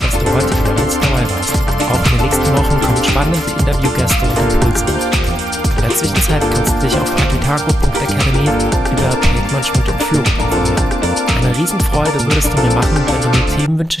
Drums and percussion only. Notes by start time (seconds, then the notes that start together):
0.00 kick, clap, closed hi-hat, cabasa
0.14 closed hi-hat, cabasa
0.26 open hi-hat
0.40 closed hi-hat, cabasa
0.52 kick, cross-stick, closed hi-hat, cabasa
0.65 cross-stick, closed hi-hat, cabasa
0.78 open hi-hat
0.91 closed hi-hat, cabasa
1.03 kick, clap, closed hi-hat, cabasa
1.17 closed hi-hat, cabasa
1.29 open hi-hat
1.42 closed hi-hat, cabasa
1.54 kick, closed hi-hat, cabasa
1.68 cross-stick, closed hi-hat, cabasa
1.80 clap, open hi-hat
1.94 closed hi-hat, cabasa
2.05 kick, clap, closed hi-hat, cabasa
2.19 closed hi-hat, cabasa
2.31 open hi-hat
2.45 closed hi-hat, cabasa
2.57 kick, cross-stick, closed hi-hat, cabasa
2.70 closed hi-hat, cabasa
2.82 open hi-hat
2.96 closed hi-hat, cabasa
3.08 kick, clap, closed hi-hat, cabasa
3.22 closed hi-hat, cabasa
3.34 open hi-hat
3.47 closed hi-hat, cabasa
3.59 kick, closed hi-hat, cabasa
3.73 closed hi-hat, cabasa
3.85 open hi-hat
3.98 closed hi-hat, cabasa
4.10 kick, clap, closed hi-hat, cabasa
4.24 closed hi-hat, cabasa
4.36 open hi-hat
4.50 closed hi-hat, cabasa
4.62 kick, cross-stick, closed hi-hat, cabasa
4.75 cross-stick, closed hi-hat, cabasa
4.87 open hi-hat
5.01 closed hi-hat, cabasa
5.13 kick, clap, closed hi-hat, cabasa
5.27 closed hi-hat, cabasa
5.39 open hi-hat
5.52 closed hi-hat, cabasa
5.64 kick, closed hi-hat, cabasa
5.78 cross-stick, closed hi-hat, cabasa
5.90 clap, open hi-hat
6.04 closed hi-hat, cabasa
6.16 kick, clap, closed hi-hat, cabasa
6.29 closed hi-hat, cabasa
6.41 open hi-hat
6.55 closed hi-hat, cabasa
6.67 kick, cross-stick, closed hi-hat, cabasa
6.81 closed hi-hat, cabasa
6.92 open hi-hat
7.06 closed hi-hat, cabasa
7.18 kick, clap, closed hi-hat, cabasa
7.32 closed hi-hat, cabasa
7.44 open hi-hat
7.57 closed hi-hat, cabasa
7.69 kick, closed hi-hat, cabasa
7.83 closed hi-hat, cabasa
7.95 open hi-hat
8.09 closed hi-hat, cabasa
8.20 kick, clap, closed hi-hat, cabasa
8.34 closed hi-hat, cabasa
8.46 open hi-hat
8.60 closed hi-hat, cabasa
8.72 kick, cross-stick, closed hi-hat, cabasa
8.85 cross-stick, closed hi-hat, cabasa
8.98 open hi-hat
9.11 closed hi-hat, cabasa
9.23 kick, clap, closed hi-hat, cabasa
9.37 closed hi-hat, cabasa
9.49 open hi-hat
9.63 closed hi-hat, cabasa
9.75 kick, closed hi-hat, cabasa
9.88 cross-stick, closed hi-hat, cabasa
10.00 clap, open hi-hat
10.14 closed hi-hat, cabasa
10.26 kick, clap, closed hi-hat, cabasa
10.40 closed hi-hat, cabasa
10.52 open hi-hat
10.65 closed hi-hat, cabasa
10.77 kick, cross-stick, closed hi-hat, cabasa
10.91 cross-stick, closed hi-hat, cabasa
11.03 open hi-hat
11.16 closed hi-hat, cabasa
11.28 kick, clap, closed hi-hat, cabasa
11.42 closed hi-hat, cabasa
11.54 open hi-hat
11.68 closed hi-hat, cabasa
11.80 kick, closed hi-hat, cabasa
11.94 closed hi-hat, cabasa
12.05 open hi-hat
12.19 closed hi-hat, cabasa
12.31 kick, clap, closed hi-hat, cabasa
12.45 closed hi-hat, cabasa
12.57 open hi-hat
12.70 closed hi-hat, cabasa
12.82 kick, cross-stick, closed hi-hat, crash, cabasa
12.96 cross-stick, closed hi-hat, cabasa
13.08 open hi-hat
13.22 closed hi-hat, cabasa
13.33 kick, clap, closed hi-hat, cabasa
13.47 closed hi-hat, cabasa
13.59 open hi-hat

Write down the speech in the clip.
dass du heute wieder mit dabei warst. Auch in den nächsten Wochen kommen spannende Interviewgäste und Impulse. In der Zwischenzeit kannst du dich auf advitago.academy über Projektmanagement und Führung informieren. Eine Riesenfreude würdest du mir machen, wenn du mir Themenwünsche